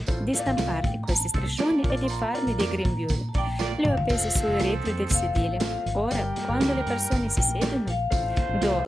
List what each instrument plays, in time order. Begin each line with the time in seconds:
0.06 fingered electric bass A1, grand piano A2 F4 A4 C5, kick, closed hi-hat, tambourine
0.33 grand piano F4 A4 C5, vibraphone F5, snare, closed hi-hat, high conga
0.39 grand piano D5
0.46 fingered electric bass A1, closed hi-hat, high conga
0.57 fingered electric bass C2, clean electric guitar C4 F4 A4, snare, closed hi-hat, tambourine
0.72 low conga
0.84 fingered electric bass A2, vibraphone G5, kick, closed hi-hat, muted conga, high conga, low conga
1.03 vibraphone A#5
1.07 fingered electric bass A1, vibraphone A5, kick, closed hi-hat, tambourine, high conga
1.34 fingered electric bass C2, horn section F3 C4 A4, kick, closed hi-hat
1.46 high conga
1.57 horn section A#3 F4 D5, clean electric guitar C4 F4 A4, snare, closed hi-hat, tambourine, muted conga
1.71 muted fingered electric bass stroke, high conga
1.83 fingered electric bass A#1, grand piano A#2 F4 A#4 C#5, kick, closed hi-hat, muted conga, low conga
1.90 grand piano D5
1.97 closed hi-hat
2.03 vibraphone C6
2.08 vibraphone A#5, closed hi-hat, tambourine
2.34 grand piano F4 A#4 D5, closed hi-hat, high conga
2.46 fingered electric bass A#1, closed hi-hat, high conga
2.59 fingered electric bass F2, clean electric guitar F4 A#4 D5, snare, closed hi-hat, tambourine, muted conga
2.71 low conga
2.84 fingered electric bass A#2, kick, closed hi-hat, high conga
3.08 fingered electric bass A#2, kick, closed hi-hat, tambourine, high conga
3.29 vibraphone A5
3.34 fingered electric bass A#1, horn section A#3 F4 D5, kick, closed hi-hat, muted conga
3.38 vibraphone G5
3.47 high conga
3.59 horn section A#3 F4 D5, clean electric guitar F4 A#4 D5, snare, tambourine
3.72 high conga
3.84 fingered electric bass F#1, mid tom, low conga
3.88 vibraphone F5
3.97 floor tom
4.09 fingered electric bass F1, horn section F3 C4 A4, grand piano F4 A4 C5 F5, kick, crash, tambourine, muted conga
4.13 vibraphone F5
4.35 kick, snare, closed hi-hat, muted conga, high conga
4.48 fingered electric bass F1
4.59 fingered electric bass C2, clean electric guitar C4 F4 A4, snare, closed hi-hat, tambourine
4.64 vibraphone A5
4.74 low conga
4.85 fingered electric bass F2, closed hi-hat, muted conga, high conga
5.10 fingered electric bass F1, kick, closed hi-hat, tambourine, muted conga, high conga
5.14 vibraphone F5
5.35 fingered electric bass A1, kick, closed hi-hat
5.48 high conga
5.60 clean electric guitar C4 F4 A4, grand piano F4 A4 C5 F5, vibraphone F5, snare, closed hi-hat, tambourine
5.73 high conga
5.86 fingered electric bass G#1, closed hi-hat, low conga
6.11 fingered electric bass G1, grand piano G2 G4 A#4 D5 G5, horn section G3 D4 A#4, vibraphone G5, closed hi-hat, tambourine, muted conga
6.36 snare, closed hi-hat, muted conga, high conga
6.49 fingered electric bass G1
6.60 fingered electric bass D2, clean electric guitar D4 G4 A#4, snare, closed hi-hat, tambourine
6.65 vibraphone G5
6.76 low conga
6.86 fingered electric bass G2, closed hi-hat, muted conga, high conga
7.11 fingered electric bass G1, kick, closed hi-hat, tambourine, muted conga, high conga
7.37 fingered electric bass A#1, vibraphone G5, kick, closed hi-hat
7.50 high conga
7.61 clean electric guitar D4 G4 A#4, grand piano G4 A#4 D5 G5, snare, closed hi-hat, tambourine
7.75 high conga
7.87 fingered electric bass A#1, vibraphone F5, closed hi-hat, low conga
8.10 fingered electric bass A1, grand piano A2 F4 A4 C5 F5, horn section A3 F4 C5, kick, closed hi-hat, tambourine, muted conga
8.36 kick, snare, closed hi-hat, high conga
8.49 fingered electric bass A1
8.62 fingered electric bass C2, clean electric guitar C4 F4 A4, vibraphone F5, snare, closed hi-hat, tambourine
8.75 low conga